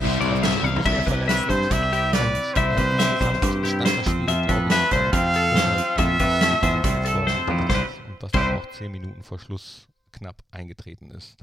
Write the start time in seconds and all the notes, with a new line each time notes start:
Already playing: C3 G3 C4 E4 G4 C5 E5
0.00 C2
0.20 C2 D5, crash
0.43 E5, snare, crash
0.54 snare
0.63 C2 F5, high tom
0.76 floor tom
0.85 C2 C3 E4 E5, kick, crash
1.06 C2 G4 B4, kick, closed hi-hat
1.28 G4 B4 E5, snare, closed hi-hat
1.49 G2 G3 C5, kick, closed hi-hat
1.61 snare
1.70 C2 E4 E5, kick, closed hi-hat
1.83 G4
1.92 C3 E4 G4, closed hi-hat
2.13 B4 D5, snare, closed hi-hat
2.35 closed hi-hat
2.54 C2 C3 E4 C5 E5, kick, closed hi-hat
2.77 C2 G4 B4, kick, closed hi-hat
2.99 G4 E5, snare, closed hi-hat
3.21 B1 G3 C5, kick, closed hi-hat
3.33 snare
3.42 G2 G4, kick, closed hi-hat
3.63 C3 E4 G4, closed hi-hat
3.85 C5, snare, closed hi-hat
4.06 F2 F3 C4, kick, closed hi-hat
4.28 F2 F4 E5, closed hi-hat
4.49 F2 A4 B4, kick, closed hi-hat
4.70 A3 B4 E5, snare, closed hi-hat
4.91 C2 C5, kick, closed hi-hat
4.95 F4
5.12 F2 C3 F5, kick, closed hi-hat
5.17 C4
5.34 A4, closed hi-hat
5.56 C5, snare, closed hi-hat
5.78 F3 C4, closed hi-hat
5.97 F2 F4 E5, kick, closed hi-hat
6.19 F2 A4 B4, kick, closed hi-hat
6.41 A3 E5, snare, closed hi-hat
6.63 E2 F4 C5, kick, closed hi-hat
6.84 C2 C3 C4, kick, closed hi-hat
7.05 A4, closed hi-hat
7.27 C5, snare
7.47 F2 F3 E4, mid tom
7.58 floor tom
7.69 C2 C3 G3 E4 C5, kick, snare
7.74 G4 B4
8.33 C2 C3 G3 E4 C5, kick, crash
8.37 G4 B4